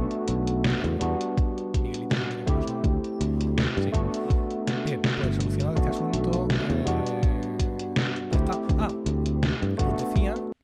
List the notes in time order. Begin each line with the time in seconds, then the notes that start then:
Already playing: A3 B3 D4 F#4
0.11 closed hi-hat
0.28 B1, closed hi-hat
0.47 closed hi-hat
0.64 snare, closed hi-hat
0.84 E2, closed hi-hat
0.99 E2 G3 B3 D4 F#4, closed hi-hat
1.21 closed hi-hat
1.38 kick, closed hi-hat
1.58 closed hi-hat
1.74 kick, closed hi-hat
1.94 closed hi-hat
2.11 snare, closed hi-hat
2.31 closed hi-hat
2.46 D2 A3 C4 E4 G4, kick, closed hi-hat
2.67 closed hi-hat
2.84 D2, kick, closed hi-hat
3.04 closed hi-hat
3.21 D2, closed hi-hat
3.41 closed hi-hat
3.58 snare, closed hi-hat
3.77 G2, closed hi-hat
3.92 G1 A3 B3 D4 F#4, kick, closed hi-hat
4.14 closed hi-hat
4.30 kick, closed hi-hat
4.51 closed hi-hat
4.67 snare, closed hi-hat
4.87 closed hi-hat
5.04 snare, closed hi-hat
5.23 G1, closed hi-hat
5.40 closed hi-hat
5.60 closed hi-hat
5.75 B1 A3 B3 D4 F#4, kick, closed hi-hat
5.97 closed hi-hat
6.13 B1, closed hi-hat
6.33 closed hi-hat
6.50 snare, closed hi-hat
6.70 E2, closed hi-hat
6.85 E2 G3 B3 D4 F#4, closed hi-hat
7.07 closed hi-hat
7.23 kick, closed hi-hat
7.43 closed hi-hat
7.59 kick, closed hi-hat
7.79 closed hi-hat
7.96 snare, closed hi-hat
8.16 closed hi-hat
8.31 D2 A3 C4 E4 G4, kick, closed hi-hat
8.52 closed hi-hat
8.69 D2, kick, closed hi-hat
8.89 closed hi-hat
9.06 D2, closed hi-hat
9.26 closed hi-hat
9.43 snare, closed hi-hat
9.62 G2, closed hi-hat
9.77 G1 A3 B3 D4 F#4, kick, closed hi-hat
9.99 closed hi-hat
10.16 kick, closed hi-hat
10.36 closed hi-hat